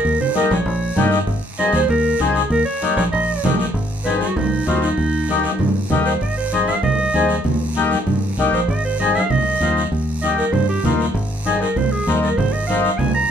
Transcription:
Already playing: A#4
0.05 D#2, high conga, long guiro
0.21 C5, low conga
0.35 A#3 D#4 G4 A#4, high conga, short guiro
0.51 A#1 C#5, short guiro
0.66 A#1, high conga, long guiro
0.96 G2 A#3 D#4 G4, high conga, low conga, short guiro
1.11 short guiro
1.27 G#1, high conga, long guiro
1.58 C4 D#4 G#4 D#5, high conga, short guiro
1.73 D#2 C5, short guiro
1.88 D#2 A#4, high conga, long guiro
2.19 C#2 C4 D#4 G#4, high conga, short guiro
2.35 G#4, short guiro
2.50 D#2 A#4, high conga, long guiro
2.65 C#5
2.82 A#3 D#4 G4, high conga, short guiro
2.97 A#1 C#5, short guiro
3.12 A#1 D#5, high conga, long guiro
3.43 A#1 A#3 D#4 G4, high conga, low conga, short guiro
3.60 short guiro
3.74 G#1, long guiro
4.04 C4 D#4 G#4 B4, high conga, short guiro
4.21 F#4, high conga, short guiro
4.36 C2 D#4, low conga, long guiro
4.67 D#2 C4 D#4 F4 F#4, high conga, short guiro
4.82 D#4, short guiro
4.98 D#2, long guiro
5.28 A#3 D#4 G4, high conga, short guiro
5.44 high conga, short guiro
5.59 G2, low conga, long guiro
5.90 D#2 A#3 D#4 G4, high conga, low conga, short guiro
6.06 C5, short guiro
6.21 G#1 D#5, long guiro
6.37 C5
6.52 C4 D#4 G#4 D#5, high conga, short guiro
6.68 F5, high conga, short guiro
6.83 C2 D#5, low conga, long guiro
7.14 D#2 C4 D#4 G#4, high conga, short guiro
7.29 short guiro
7.44 D#2, low conga, long guiro
7.75 A#3 D#4 G4, high conga, short guiro
7.91 high conga, short guiro
8.07 G2, low conga, long guiro
8.37 C2 A#3 D#4 G4, high conga, short guiro
8.53 A#1 C5, short guiro
8.68 G#1 D#5, long guiro
8.84 C5
8.99 C4 D#4 G#4 D#5, high conga, short guiro
9.15 F5, high conga, short guiro
9.30 C2 D#5, low conga, long guiro
9.61 D#2 C4 D#4 F4, high conga, short guiro
9.77 short guiro
9.92 D#2, long guiro
10.22 A#3 D#4 G4 D#5, high conga, short guiro
10.38 A#4, short guiro
10.52 G2 C5, low conga, long guiro
10.69 G4
10.84 D#2 A#3 D#4 F4, high conga, low conga, short guiro
11.00 short guiro
11.14 G#1, long guiro
11.45 C4 D#4 G#4 D#5, high conga, short guiro
11.61 A#4, short guiro
11.76 C2 C5, low conga, long guiro
11.91 G#4
12.07 D#2 C4 D#4 A#4, high conga, short guiro
12.23 A#4, short guiro
12.37 G#1 C5, low conga, long guiro
12.52 D#5
12.67 C4 D#4 A#4 F5, high conga, short guiro
12.84 short guiro
12.98 C2 G#5, low conga, long guiro
13.14 A#5

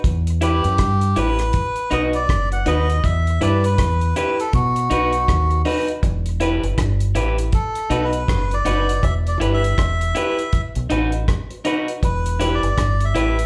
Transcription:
0.04 E2, kick, closed hi-hat
0.27 closed hi-hat
0.41 E4 G4 B4, closed hi-hat
0.64 F#2, closed hi-hat
0.78 G2, kick, cross-stick, closed hi-hat
1.01 closed hi-hat
1.16 A1 E4 G4 B4, closed hi-hat
1.39 cross-stick, closed hi-hat
1.53 kick, closed hi-hat
1.76 closed hi-hat
1.91 B1 D#4 F#4 B4 D#5, closed hi-hat
2.13 D5, closed hi-hat
2.29 F#1, kick, cross-stick, closed hi-hat
2.51 F#4 B4 F#5, closed hi-hat
2.65 D#2 D#4 F#4 B4 D#5, closed hi-hat
2.90 closed hi-hat
3.04 E2 E5, kick, closed hi-hat
3.27 closed hi-hat
3.40 G2 E4 G4 B4 D5, closed hi-hat
3.64 B4, closed hi-hat
3.78 E2, kick, cross-stick, closed hi-hat
4.01 closed hi-hat
4.15 E4 G4 B4, closed hi-hat
4.40 A4, closed hi-hat
4.53 B2 F#4, kick, closed hi-hat
4.76 closed hi-hat
4.90 B1 D#4 F#4 B4, closed hi-hat
5.13 closed hi-hat
5.28 D#2, kick, cross-stick, closed hi-hat
5.51 F#4 B4, closed hi-hat
5.65 D#4 F#4 B4, open hi-hat
5.88 closed hi-hat
6.03 E1, kick, closed hi-hat
6.26 closed hi-hat
6.40 E4 G4 B4, closed hi-hat
6.63 F#1, closed hi-hat
6.78 G1, kick, cross-stick, closed hi-hat
7.00 closed hi-hat
7.15 A1 E4 G4 B4, closed hi-hat
7.38 closed hi-hat
7.52 A4, kick, closed hi-hat
7.75 closed hi-hat
7.90 B1 D#4 F#4 B4, closed hi-hat
8.04 B4
8.13 closed hi-hat
8.28 F#1, kick, cross-stick, closed hi-hat
8.51 F#4 B4 D5, closed hi-hat
8.65 F#1 D#4 F#4 B4, closed hi-hat
8.89 closed hi-hat
9.03 E1 E5, kick, closed hi-hat
9.27 D5, closed hi-hat
9.40 G1 E4 G4 B4, closed hi-hat
9.53 E5
9.64 closed hi-hat
9.78 E1, kick, cross-stick, closed hi-hat
10.01 closed hi-hat
10.15 E4 G4 B4, closed hi-hat
10.39 closed hi-hat
10.53 kick, closed hi-hat
10.75 B1, closed hi-hat
10.90 A1 D#4 F#4 B4, closed hi-hat
11.12 closed hi-hat
11.28 kick, cross-stick, closed hi-hat
11.51 F#4 B4, closed hi-hat
11.65 D#4 F#4 B4, closed hi-hat
11.88 closed hi-hat
12.03 E1 B4, kick, closed hi-hat
12.26 closed hi-hat
12.40 E4 G4 B4, closed hi-hat
12.54 D5
12.63 F#1, closed hi-hat
12.78 G1, kick, cross-stick, closed hi-hat
13.01 closed hi-hat
13.05 E5
13.15 A1 E4 G4 B4, closed hi-hat
13.39 closed hi-hat

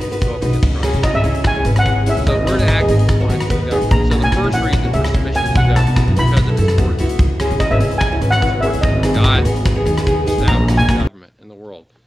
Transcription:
0.00 F#4 B4, closed hi-hat
0.11 D#4 F#4 B4, closed hi-hat
0.21 D#4 F#4 B4, kick, closed hi-hat
0.41 B1 D#4 F#4 B4, closed hi-hat
0.53 closed hi-hat
0.63 C#2, kick, crash
0.83 C#4 E4 G#4, cross-stick, closed hi-hat
0.94 C#3, closed hi-hat
1.03 C#4 E4 F#4 D#5, kick, cross-stick, closed hi-hat
1.14 G#1 C#4 E4 G#4 E5
1.24 C#2 C#4 E4 G#4, closed hi-hat
1.35 closed hi-hat
1.44 G#5, kick, cross-stick, closed hi-hat
1.55 C#4 E4 G#4
1.65 G#1 C#4 E4 B4, closed hi-hat
1.76 F#5, cross-stick, closed hi-hat
1.86 C#4 E4 G#4, kick, closed hi-hat
2.06 C#4 E4 G#4 E5, closed hi-hat
2.17 C#2, closed hi-hat
2.27 G#1 D#5, kick, closed hi-hat
2.38 D#5
2.45 B3 D#4 G#4 D#5, cross-stick, closed hi-hat
2.52 D#5
2.58 G#2 D#5, closed hi-hat
2.67 B3 D#4 G#4 D#5, kick, cross-stick, closed hi-hat
2.75 D#2 D#5
2.80 B3 D#4 G#4 D#5
2.88 G#1 B3 D#4 G#4 D#5, closed hi-hat
2.98 D#5, closed hi-hat
3.09 kick, cross-stick, closed hi-hat
3.20 B3 D#4 F#4
3.29 D#2 B3 D#4 F#4, closed hi-hat
3.40 cross-stick, closed hi-hat
3.49 B3 D#4 B4, kick, closed hi-hat
3.71 B3 D#4 G#4, closed hi-hat
3.81 G#1, closed hi-hat
3.91 A#1 A#5, kick, closed hi-hat
4.11 A#3 C#4 F#4, cross-stick, closed hi-hat
4.22 A#2 G#5, closed hi-hat
4.32 A#3 C#4 F#4, kick, cross-stick, closed hi-hat
4.43 C#2 A#3 C#4 E4
4.52 A#1 A#3 C#4 E4 F#5, closed hi-hat
4.63 closed hi-hat
4.73 kick, cross-stick, closed hi-hat
4.84 A#3 C#4 F#4
4.93 C#2 A#3 C#4 G#4 E5, closed hi-hat
5.04 cross-stick, closed hi-hat
5.14 A#3 C#4 E4, kick, closed hi-hat
5.34 A#3 C#4 F#4 G#5, closed hi-hat
5.46 A#1, closed hi-hat
5.55 B1 F#5, kick, closed hi-hat
5.75 B3 E4 F#4 A5, cross-stick, closed hi-hat
5.87 B2, closed hi-hat
5.96 B3 E4 F#4, kick, cross-stick, closed hi-hat
6.07 F#2 B3 E4 F#4
6.16 B1 B3 E4 F#4 B5, closed hi-hat
6.27 closed hi-hat
6.37 kick, cross-stick, closed hi-hat
6.48 B3 E4 A4
6.57 F#2 B3 E4 A4, closed hi-hat
6.68 cross-stick, closed hi-hat
6.78 D#2 B3 E4 F#4, kick, closed hi-hat
6.99 C#2 B3 E4 F#4, closed hi-hat
7.09 closed hi-hat
7.19 C#2, kick, closed hi-hat
7.40 C#4 E4 G#4, cross-stick, closed hi-hat
7.51 C#3, closed hi-hat
7.60 C#4 E4 F#4 D#5, kick, cross-stick, closed hi-hat
7.71 G#1 C#4 E4 B4 E5
7.80 C#2 C#4 E4 G#4, closed hi-hat
7.91 closed hi-hat
7.98 G#5, kick, cross-stick, closed hi-hat
8.12 C#4 E4 F#4
8.21 G#1 C#4 E4 B4, closed hi-hat
8.31 F#5, cross-stick, closed hi-hat
8.42 C#4 E4 B4, kick, closed hi-hat
8.61 C#4 E4 G#4 E5, closed hi-hat
8.73 C#2, closed hi-hat
8.81 G#1 D#5, kick, closed hi-hat
9.03 B3 D#4 G#4, cross-stick, closed hi-hat
9.14 G#2, closed hi-hat
9.24 B3 D#4 F#4, kick, cross-stick, closed hi-hat
9.34 D#2 B3 D#4 F#4
9.44 G#1 B3 D#4 G#4, closed hi-hat
9.56 closed hi-hat
9.66 kick, cross-stick, closed hi-hat
9.75 B3 D#4 G#4
9.85 D#2 B3 D#4 G#4, closed hi-hat
9.98 cross-stick, closed hi-hat
10.06 B3 D#4 G#4, kick, closed hi-hat
10.26 B3 D#4 G#4, closed hi-hat
10.38 G#1, closed hi-hat
10.48 A#1 A#5, kick, closed hi-hat
10.67 A#3 C#4 F#4, cross-stick, closed hi-hat
10.77 A#2 G#5, closed hi-hat
10.88 A#3 C#4 F#4, kick, cross-stick, closed hi-hat
11.00 C#2 A#3 C#4 F#4

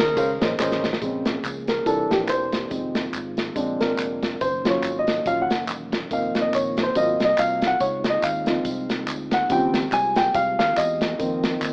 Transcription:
Already playing: D#2 C#3 D#3 C#4 D#4 G#4 A#4 C5
0.17 C#2 C#4 G#4 A#4 C5 F5, kick, ride, tambourine
0.41 A#1 C#4 G#4 A#4 C5 D#5, snare, ride, tambourine
0.59 A1 C#4 G#4 A#4 C5 D#5, snare, clap, tambourine
0.72 snare
0.84 snare, tambourine
0.93 snare
1.01 A#1 C#3 F3 G#3 A#3 C4 C#4 G#4, kick, closed hi-hat, tambourine
1.25 snare, closed hi-hat, tambourine
1.44 C#2, kick, clap, closed hi-hat, tambourine
1.68 A#4, snare, closed hi-hat, tambourine
1.86 C2 E3 A#3 C4 D4 G4 A4, kick, closed hi-hat, tambourine
2.10 A#1 G4, snare, closed hi-hat, tambourine
2.29 E1 C5, clap, closed hi-hat, tambourine
2.52 kick, snare, closed hi-hat, tambourine
2.70 F1 D#3 G#3 C4 D#4 F4, kick, closed hi-hat, tambourine
2.95 snare, closed hi-hat, tambourine
3.13 G#1, kick, clap, closed hi-hat, tambourine
3.37 snare, closed hi-hat, tambourine
3.55 A#1 D3 G#3 A#3 C4 D4, kick, closed hi-hat, tambourine
3.80 G#1 A#4, snare, closed hi-hat, tambourine
3.98 F1, clap, closed hi-hat, tambourine
4.23 kick, snare, closed hi-hat, tambourine
4.41 F#1 D#3 F#3 C#4 C5, kick, closed hi-hat, tambourine
4.65 F#3 C#4 F4, snare, closed hi-hat, tambourine
4.70 C#5
4.83 G#1, kick, clap, closed hi-hat, tambourine
4.99 D#5
5.07 snare, closed hi-hat, tambourine
5.26 A#1 F#3 C#4 F4 F5, kick, closed hi-hat, tambourine
5.42 F#5
5.50 F#1, snare, closed hi-hat, tambourine
5.68 E1, clap, closed hi-hat, tambourine
5.92 kick, snare, closed hi-hat, tambourine
6.11 F1 A#3 C4 D#4 F4 F5, kick, closed hi-hat, tambourine
6.35 snare, closed hi-hat, tambourine
6.41 D#5
6.53 A#1 C#5, kick, clap, closed hi-hat, tambourine
6.77 kick, snare, closed hi-hat, tambourine
6.83 C5
6.95 G#1 F#3 A#3 C4 F4 F#4 D#5, kick, closed hi-hat, tambourine
7.20 C2, snare, closed hi-hat, tambourine
7.24 D#5
7.38 C2 F5, clap, closed hi-hat, tambourine
7.62 kick, snare, closed hi-hat, tambourine
7.67 F#5
7.80 C#2 G#3 D#4 F4 C#5, kick, closed hi-hat, tambourine
8.04 snare, closed hi-hat, tambourine
8.09 D#5
8.22 D#2 F5, kick, clap, closed hi-hat, tambourine
8.46 F3 C4 D#4, snare, closed hi-hat, tambourine
8.65 C2, kick, closed hi-hat, tambourine
8.89 snare, closed hi-hat, tambourine
9.07 D2, clap, closed hi-hat, tambourine
9.31 F#5, kick, snare, closed hi-hat, tambourine
9.49 D#2 C#3 F3 G3 C4 F4 G4 G5, kick, closed hi-hat, tambourine
9.74 snare, closed hi-hat, tambourine
9.92 C2 G#5, kick, clap, closed hi-hat, tambourine
10.16 G5, snare, closed hi-hat, tambourine
10.34 C2 F5, kick, closed hi-hat, tambourine
10.59 D#2 F5, snare, closed hi-hat, tambourine
10.77 E2 D#5, clap, closed hi-hat, tambourine
11.01 kick, snare, closed hi-hat, tambourine
11.18 F2 D#3 A#3 C4 F4, kick, closed hi-hat, tambourine
11.43 snare, closed hi-hat, tambourine
11.61 D#2, kick, clap, closed hi-hat, tambourine

